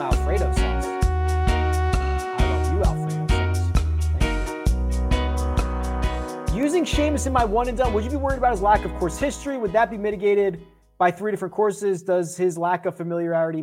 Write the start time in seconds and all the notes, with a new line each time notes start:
Already playing: F4
0.11 C#2 F#4, kick, cross-stick, closed hi-hat, cabasa
0.37 closed hi-hat, cabasa
0.56 A#1 A#3 C#4 F#4 A#4, kick, closed hi-hat, cabasa
0.82 C#4 F#4 A#4, cabasa
1.02 D#2, kick, closed hi-hat, cabasa
1.28 closed hi-hat, cabasa
1.47 D#2 A#3 D#4 F#4 A#4, kick, cross-stick, closed hi-hat, cabasa
1.73 closed hi-hat, cabasa
1.93 C#2, kick, cross-stick, closed hi-hat, cabasa
2.19 closed hi-hat, cabasa
2.38 D#2 A#3 D#4 F#4 A#4, kick, open hi-hat, cabasa
2.64 closed hi-hat, cabasa
2.84 D#3, kick, closed hi-hat, cabasa
3.10 closed hi-hat, cabasa
3.29 F2 A#3 D#4 F#4 A#4, kick, closed hi-hat, cabasa
3.55 cabasa
3.75 D#2, kick, cross-stick, closed hi-hat, cabasa
4.01 closed hi-hat, cabasa
4.21 F#1 A#3 D#4 F#4 A#4, kick, open hi-hat, cabasa
4.46 D#4 F#4 A#4, closed hi-hat, cabasa
4.66 B1 D#3 F#3 B3, kick, closed hi-hat, cabasa
4.92 closed hi-hat, cabasa
5.11 C#2 B3 D#4 F#4 B4, kick, cross-stick, closed hi-hat, cabasa
5.38 cabasa
5.57 B1, kick, cross-stick, closed hi-hat, cabasa
5.83 closed hi-hat, cabasa
6.02 B3 D#4 F#4 B4, kick, open hi-hat, cabasa
6.28 F#4 B4, closed hi-hat, cabasa
6.47 kick, closed hi-hat, cabasa
6.73 closed hi-hat, cabasa
6.92 D#2 B3 D#4 F#4 B4, kick, closed hi-hat, cabasa
7.18 cabasa
7.38 F#1, kick, cross-stick, closed hi-hat, cabasa
7.65 closed hi-hat, cabasa
7.84 D#2 B3 D#4 F#4 B4, kick, closed hi-hat, cabasa
8.09 cabasa
8.30 G#1 G#3 B3 D#4, kick, closed hi-hat, cabasa
8.56 closed hi-hat, cabasa
8.75 B1 B3 D#4 G#4 B4, kick, closed hi-hat, cabasa
9.01 cabasa
9.20 A#1, kick, cross-stick, closed hi-hat, cabasa
9.47 closed hi-hat, cabasa
9.65 G#1 B3 D#4 G#4 B4, kick, open hi-hat, cabasa
9.92 G#4 B4, cabasa
10.12 kick, closed hi-hat, cabasa
10.37 A#1, closed hi-hat, cabasa
10.56 G#1 B3 D#4 G#4 B4, kick, closed hi-hat, cabasa
10.82 cabasa
11.02 B1, kick, cross-stick, closed hi-hat, cabasa
11.27 closed hi-hat, cabasa
11.48 B3 D#4 G#4 B4, kick, closed hi-hat, cabasa
11.73 closed hi-hat, cabasa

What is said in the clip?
Alfredo sauce. I love you, Alfredo sauce. Thank you. Using Seamus in my one and done, would you be worried about his lack of course history? Would that be mitigated by three different courses? Does his lack of familiarity